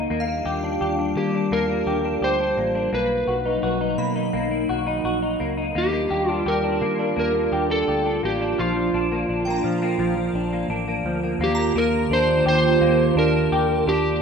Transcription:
Already playing: clean electric guitar D#4 F#4
0.10 fingered electric bass D#2, ambient pad G3 D4 F4 G4, clean electric guitar A#3
0.20 synth bell F5
0.28 clean electric guitar A#3
0.45 fingered electric bass D#2, clean electric guitar G4
0.64 clean electric guitar D4
0.81 fingered electric bass D#2, clean electric guitar G4
0.99 clean electric guitar D4
1.16 fingered electric bass D#3, clean electric guitar A#3, electric slide guitar G4
1.34 clean electric guitar D4
1.51 fingered electric bass D#2, clean electric guitar A#3, electric slide guitar A#4
1.69 clean electric guitar A#3
1.86 fingered electric bass D#2, clean electric guitar G4
2.05 clean electric guitar D4
2.21 fingered electric bass D2, clean electric guitar G4, electric slide guitar C5
2.40 clean electric guitar D4
2.57 fingered electric bass A1, clean electric guitar A#3
2.75 clean electric guitar D4
2.91 fingered electric bass B1, ambient pad F#3 D#4, clean electric guitar A#3, electric slide guitar B4
3.27 fingered electric bass B1, clean electric guitar F#4
3.46 clean electric guitar D#4
3.63 fingered electric bass B1, clean electric guitar F#4
3.81 clean electric guitar D#4
3.98 fingered electric bass B2, clean electric guitar A#3, synth bell B5
4.16 clean electric guitar D#4
4.33 fingered electric bass B1, clean electric guitar A#3
4.51 clean electric guitar A#3
4.69 fingered electric bass B1, clean electric guitar F#4
4.87 clean electric guitar D#4
5.04 fingered electric bass A#1, clean electric guitar F#4
5.22 clean electric guitar D#4
5.40 fingered electric bass C#2, clean electric guitar A#3
5.57 clean electric guitar D#4
5.74 fingered electric bass D#2, ambient pad G3 D4 F4 G4, clean electric guitar A#3, electric slide guitar G4
5.92 clean electric guitar A#3
6.10 fingered electric bass D#2, clean electric guitar G4
6.29 clean electric guitar D4, electric slide guitar F4
6.46 fingered electric bass D#2, clean electric guitar G4, electric slide guitar A#4
6.64 clean electric guitar D4
6.81 fingered electric bass D#3, clean electric guitar A#3
6.99 clean electric guitar D4
7.16 fingered electric bass D#2, clean electric guitar A#3, electric slide guitar A#4
7.35 clean electric guitar A#3
7.52 fingered electric bass D#2, clean electric guitar G4
7.70 clean electric guitar D4, electric slide guitar A4
7.88 fingered electric bass D2, clean electric guitar G4
8.06 clean electric guitar D4
8.23 fingered electric bass A1, clean electric guitar A#3, electric slide guitar G4
8.41 clean electric guitar D4
8.58 fingered electric bass A#1, clean electric guitar F3, electric slide guitar F4
8.76 clean electric guitar F3
8.93 fingered electric bass A#1, clean electric guitar D4
9.12 clean electric guitar A#3
9.28 fingered electric bass A#1, clean electric guitar D4
9.45 clean electric guitar A#3, synth bell G5
9.50 synth bell A#5
9.63 fingered electric bass A#2, clean electric guitar F3
9.82 clean electric guitar A#3
9.98 fingered electric bass A#1, clean electric guitar F3
10.17 clean electric guitar F3
10.33 fingered electric bass A#1, clean electric guitar D4
10.53 clean electric guitar A#3
10.68 fingered electric bass A1, clean electric guitar D4
10.88 clean electric guitar A#3
11.04 fingered electric bass D2, clean electric guitar F3
11.23 clean electric guitar A#3
11.39 fingered electric bass D#2, ambient pad D#3 A#3 D4 F4 G4, clean electric guitar A#3
11.44 electric slide guitar G4
11.55 synth bell A#5
11.75 fingered electric bass D#2, clean electric guitar A#3, electric slide guitar A#4
12.10 fingered electric bass D#2, clean electric guitar D4, electric slide guitar C5
12.45 fingered electric bass D#2, clean electric guitar G4, electric slide guitar C5
12.81 fingered electric bass D#2, clean electric guitar A#3
13.15 fingered electric bass D#2, clean electric guitar D4, electric slide guitar A#4
13.51 fingered electric bass D#2, clean electric guitar G4
13.86 fingered electric bass D#2, clean electric guitar D4, electric slide guitar G4

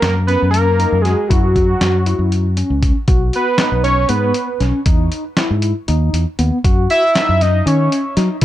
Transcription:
0.02 fingered electric bass F#2, analog synth lead A#4, snare, closed hi-hat
0.27 tine electric piano C#4, analog synth lead B4, closed hi-hat
0.42 fingered electric bass F#2
0.51 analog synth lead A#4, closed hi-hat
0.79 tine electric piano D#4, closed hi-hat
0.92 fingered electric bass F#2
1.02 tine electric piano F#4, analog synth lead G#4, snare, closed hi-hat
1.29 fingered electric bass F#2, tine electric piano E4, analog synth lead F#4, kick, closed hi-hat
1.56 tine electric piano F#4, kick, closed hi-hat
1.81 fingered electric bass F#2, snare, closed hi-hat
2.06 tine electric piano E4, closed hi-hat
2.19 fingered electric bass F#2
2.32 closed hi-hat
2.57 tine electric piano C#4, closed hi-hat
2.70 fingered electric bass C#2
2.83 kick, closed hi-hat
3.08 fingered electric bass B1, tine electric piano F#4, kick, closed hi-hat
3.33 analog synth lead B4, closed hi-hat
3.58 tine electric piano D#4, snare, closed hi-hat
3.72 fingered electric bass B1
3.84 analog synth lead C#5, closed hi-hat
4.09 fingered electric bass G#2, tine electric piano B3, analog synth lead B4, closed hi-hat
4.34 closed hi-hat
4.60 fingered electric bass B1, tine electric piano C#4, snare, closed hi-hat
4.86 fingered electric bass E2, tine electric piano D#4, kick, closed hi-hat
5.12 closed hi-hat
5.37 tine electric piano E4, snare, closed hi-hat
5.51 fingered electric bass G#2
5.62 closed hi-hat
5.88 fingered electric bass D#2, tine electric piano D#4, closed hi-hat
6.13 fingered electric bass E2, closed hi-hat
6.39 fingered electric bass D#2, tine electric piano B3, closed hi-hat
6.64 fingered electric bass F#2, tine electric piano F#4, kick, closed hi-hat
6.90 analog synth lead E5, closed hi-hat
7.15 tine electric piano D#4, snare, closed hi-hat
7.29 fingered electric bass F#2
7.41 analog synth lead D#5, snare, closed hi-hat
7.66 fingered electric bass D#3, tine electric piano C#4, analog synth lead C#5, closed hi-hat
7.92 closed hi-hat
8.17 fingered electric bass F#3, tine electric piano D#4, snare, closed hi-hat
8.41 tine electric piano E4, closed hi-hat

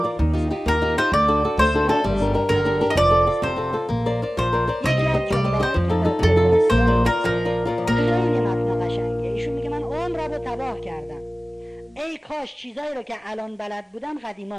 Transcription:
0.04 nylon-string guitar F4 A#4 D5
0.19 upright bass D#2, nylon-string guitar D#3
0.33 nylon-string guitar D#4 F4 G4
0.50 nylon-string guitar D#4 F4 G4
0.66 upright bass D#2, nylon-string guitar A#3, mandolin A#4
0.82 nylon-string guitar D#4 F4 G4
0.97 nylon-string guitar D#4 F4 G4, mandolin C5
1.12 upright bass D2, nylon-string guitar D3, mandolin D5
1.28 nylon-string guitar D4 F#4 A4
1.44 nylon-string guitar D4 F#4 A4
1.58 upright bass D2, nylon-string guitar A3, mandolin C5
1.74 nylon-string guitar D4 F#4 A4
1.89 nylon-string guitar D4 F#4 A4, mandolin A4
2.04 upright bass G1, nylon-string guitar G3
2.20 nylon-string guitar D4 G4 A#4
2.34 nylon-string guitar D4 G4 A#4
2.49 upright bass G1, nylon-string guitar D3, mandolin A#4
2.65 nylon-string guitar D4 G4 A#4
2.81 nylon-string guitar D4 G4 A#4
2.90 mandolin D#5
2.95 upright bass F1, nylon-string guitar F3, mandolin D5
3.10 nylon-string guitar C4 F4 A4
3.27 nylon-string guitar C4 F4 A4
3.42 upright bass F1, nylon-string guitar C3, mandolin C5
3.56 nylon-string guitar C4 F4 A4
3.73 nylon-string guitar C4 F4 A4
3.89 upright bass A#1, nylon-string guitar A#3
4.06 nylon-string guitar A#4 C5 D5
4.22 nylon-string guitar A#4 C5 D5
4.37 upright bass A#1, nylon-string guitar F3, mandolin C5
4.53 nylon-string guitar A#4 C5 D5
4.67 nylon-string guitar A#4 C5 D5
4.84 upright bass C2, nylon-string guitar C4, mandolin D#5
4.98 nylon-string guitar G4 C5 D#5
5.14 nylon-string guitar G4 C5 D#5
5.30 upright bass C2, nylon-string guitar G3, mandolin D5
5.44 nylon-string guitar G4 C5 D#5
5.60 nylon-string guitar G4 C5 D#5, mandolin C5
5.74 upright bass F2, nylon-string guitar F3
5.89 nylon-string guitar D#4 F4 A4
6.05 nylon-string guitar D#4 F4 A4
6.19 upright bass F2, nylon-string guitar C3
6.23 mandolin A4
6.36 nylon-string guitar D#4 F4 A4
6.52 nylon-string guitar D#4 F4 A4
6.70 upright bass A#1, nylon-string guitar A#3, mandolin C5
6.87 nylon-string guitar F4 A#4 D5
7.05 nylon-string guitar F4 A#4 D5, mandolin A#4
7.24 upright bass A#1, nylon-string guitar F3, mandolin A#4
7.45 nylon-string guitar F4 A#4 D5
7.65 nylon-string guitar A#2 F4 A#4 D5
7.78 nylon-string guitar F3
7.87 upright bass A#1, nylon-string guitar A#3, mandolin A#4
7.98 nylon-string guitar D4
8.08 nylon-string guitar F4

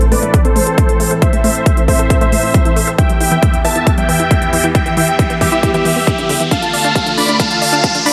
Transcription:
Already playing: analog synth pad A2 E3 C4 A4, riser
0.01 synth arpeggio sound A2, closed hi-hat
0.12 synth arpeggio sound A3, supersaw synth B4 D5, open hi-hat
0.23 synth arpeggio sound A3, closed hi-hat
0.34 synth arpeggio sound A4, kick, closed hi-hat
0.45 synth arpeggio sound C4, supersaw synth A4 C5, closed hi-hat
0.56 synth arpeggio sound A3, open hi-hat
0.67 synth arpeggio sound A4, closed hi-hat
0.78 synth arpeggio sound D4, kick, closed hi-hat
0.89 synth arpeggio sound A3, closed hi-hat
1.00 synth arpeggio sound A3, open hi-hat
1.11 synth arpeggio sound A3, closed hi-hat
1.22 synth arpeggio sound A4, supersaw synth C5 E5, kick, closed hi-hat
1.33 synth arpeggio sound A3, closed hi-hat
1.44 synth arpeggio sound A3, supersaw synth C5 E5, open hi-hat
1.55 closed hi-hat
1.66 synth arpeggio sound A4, kick, closed hi-hat
1.77 synth arpeggio sound E4, closed hi-hat
1.88 synth arpeggio sound A3, supersaw synth C5 E5, kick, open hi-hat
1.99 synth arpeggio sound A4, closed hi-hat
2.10 synth arpeggio sound A4, kick, closed hi-hat
2.21 synth arpeggio sound A3, supersaw synth C5 E5, closed hi-hat
2.32 synth arpeggio sound A3, open hi-hat
2.43 synth arpeggio sound E4, open hi-hat
2.54 synth arpeggio sound G3, kick, closed hi-hat
2.65 synth arpeggio sound E4, closed hi-hat
2.76 synth arpeggio sound A3, open hi-hat
2.87 synth arpeggio sound A4, closed hi-hat
2.98 analog synth pad E2 E3 B3 G4, synth arpeggio sound E3, supersaw synth E5 G5, kick, closed hi-hat
3.09 synth arpeggio sound G3, closed hi-hat
3.20 synth arpeggio sound E4, supersaw synth E5 G5, open hi-hat
3.31 synth arpeggio sound E3, closed hi-hat
3.43 synth arpeggio sound A3, kick, closed hi-hat
3.54 synth arpeggio sound E2, closed hi-hat
3.65 synth arpeggio sound E3, supersaw synth E5 A5, open hi-hat
3.76 synth arpeggio sound E3, closed hi-hat
3.87 synth arpeggio sound E4, kick, closed hi-hat
3.98 synth arpeggio sound G3, supersaw synth E5 G5, closed hi-hat
4.09 synth arpeggio sound E3, open hi-hat
4.20 synth arpeggio sound E4, closed hi-hat
4.31 synth arpeggio sound A3, kick, closed hi-hat
4.42 synth arpeggio sound E3, closed hi-hat
4.53 synth arpeggio sound E3, open hi-hat
4.64 synth arpeggio sound E3, closed hi-hat
4.75 synth arpeggio sound E4, supersaw synth E5 G5, kick, closed hi-hat
4.86 synth arpeggio sound E3, closed hi-hat
4.97 synth arpeggio sound E3, supersaw synth E5 G5, open hi-hat
5.08 closed hi-hat
5.19 synth arpeggio sound E4, kick, closed hi-hat
5.30 synth arpeggio sound B3, closed hi-hat
5.41 synth arpeggio sound E3, supersaw synth G4 E5, kick, open hi-hat
5.52 synth arpeggio sound E4, closed hi-hat
5.63 synth arpeggio sound E4, kick, closed hi-hat
5.74 synth arpeggio sound E3, supersaw synth G4 E5, closed hi-hat
5.85 synth arpeggio sound E3, open hi-hat
5.96 synth arpeggio sound B3, open hi-hat
6.07 synth arpeggio sound D3, kick, closed hi-hat
6.18 synth arpeggio sound D3, closed hi-hat
6.29 synth arpeggio sound D3, open hi-hat
6.40 synth arpeggio sound E3, closed hi-hat
6.51 analog synth pad D2 D3 A3 F4, synth arpeggio sound D4, supersaw synth F5 A5, kick, closed hi-hat
6.62 synth arpeggio sound F4, closed hi-hat
6.73 synth arpeggio sound D5, supersaw synth F5 A5, open hi-hat
6.84 synth arpeggio sound D4, closed hi-hat
6.96 synth arpeggio sound G4, kick, closed hi-hat
7.07 synth arpeggio sound D3, closed hi-hat
7.18 synth arpeggio sound D4, supersaw synth D5 B5, open hi-hat
7.29 synth arpeggio sound D4, closed hi-hat
7.40 synth arpeggio sound D4, supersaw synth F5 A5, kick, closed hi-hat
7.51 synth arpeggio sound F4, closed hi-hat
7.62 synth arpeggio sound D5, supersaw synth F5 A5, open hi-hat
7.73 synth arpeggio sound D4, closed hi-hat
7.84 synth arpeggio sound G4, kick, closed hi-hat
7.95 synth arpeggio sound D3, closed hi-hat
8.06 synth arpeggio sound D4, supersaw synth D5 B5, open hi-hat

